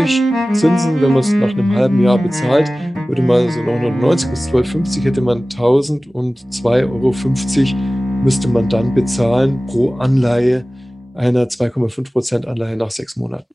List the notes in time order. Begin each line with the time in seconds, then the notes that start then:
0.04 C4
0.34 A#3
0.50 G#3
0.64 A#3
0.94 C4
1.10 A#3
1.25 G#3
1.54 G3
1.70 G#3
1.85 G3
2.15 F3
2.31 D#3
2.46 D3
2.79 F3
2.96 D#3
3.12 F3
3.47 D#3
3.66 D3
3.84 C3
4.22 D#2
4.63 C2
6.39 C2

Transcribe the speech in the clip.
Zinsen, wenn man es nach einem halben Jahr bezahlt, würde man so 990 bis 1250 hätte man 1002,50 Euro müsste man dann bezahlen pro Anleihe einer 2,5 Prozent Anleihe nach sechs Monaten.